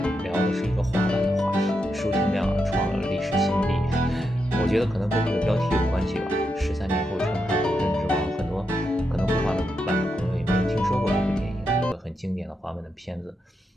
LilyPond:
<<
  \new Staff \with { instrumentName = "Resonator guitar played with a steel bar" } { \time 4/4 \key g \major \tempo 4 = 201 <c' a'>8 a'4 r2 d''8~ | d''8 b'4 e''4 d''8 r4 | d''8 e''4. d''8 e''8 d''8 b'8 | gis'2. r4 |
r4 e''8 d''4 b'8 a'4~ | a'8 g'4. r2 | <a' f''>8 <a' f''>8 <a' f''>8 <d'' bes''>8 <d'' bes''>8 <d'' bes''>8 fis''4~ | fis''2 \tuplet 3/2 { r4 e''8 a'8 g'8 e''8 } |
\tuplet 3/2 { a'8 a'8 fis'8~ } fis'4. r4. | b'8 d''8 e''2 d''8 c''8 | }
  \new Staff \with { instrumentName = "Mandolin" } { \time 4/4 \key g \major r4 <a e' d'' fis''>8 r4. <a e' d'' fis''>8 r8 | r4 <b g' d'' g''>8 r4. <b g' d'' g''>8 r8 | r4 <b g' d'' g''>8 r4. <b g' d'' g''>8 r8 | r4 <b e' b' gis''>8 r4. <b e' b' gis''>8 r8 |
r4 <c' e' b' a''>8 r4. <c' e' b' a''>8 r8 | r4 <a g' d'' g''>8 r4. <a fis' d'' a''>8 r8 | r4 <a fis' d'' a''>8 r4. <a fis' d'' a''>8 r8 | r4 <a e' cis'' a''>8 r4. <a e' cis'' a''>8 r8 |
r4 <a e' d'' fis''>8 r4. <a e' d'' fis''>8 r8 | r4 <b g' d'' g''>8 r4. <b g' d'' g''>8 r8 | }
  \new Staff \with { instrumentName = "Steel-string acoustic guitar" } { \time 4/4 \key g \major << { r4 <fis a d' e'>4 r4 <fis a d' e'>4 | r4 <d g b g'>8 <b g'>8 r4 <d g b g'>4 | r4 <d g b g'>8 <b g'>8 r4 <d g b g'>4 | r4 <e gis b e'>8 <b e'>8 r4 <e gis b e'>8 <b e'>8 |
r4 <e a b e'>8 <b e'>8 r4 <e a b e'>8 <b e'>8 | r4 <d a d' g'>8 <d' g'>8 r4 <d a d' fis'>4 | r4 <d a d' fis'>4 r4 <d a d' fis'>8 <d' fis'>8 | r4 <e a cis' e'>8 <cis' e'>8 r4 <e a cis' e'>4 |
r4 <fis a d' e'>8 <d' e'>8 r4 <fis a d' e'>8 <d' e'>8 | r4 <d g b g'>4 r2 | } \\ { d2 a,2 | g,2 d2 | g,2 d2 | e,2 b,2 |
a,2 e2 | d2 d2 | a,2 d2 | a,2 e,2 |
d2 a,2 | g,2 a,4 b,4 | } >> }
  \new Staff \with { instrumentName = "Upright bass" } { \clef bass \time 4/4 \key g \major d,2 b,,4 a,,4 | g,,2 d,2 | g,,4 a,,4 g,,4 fis,,4 | e,,2 b,,2 |
a,,2 b,,4 c,4 | d,2 d,2 | a,,2 d,2 | a,,2 e,,2 |
d,2 b,,4 a,,4 | g,,4 g,,4 a,,4 b,,4 | }
>>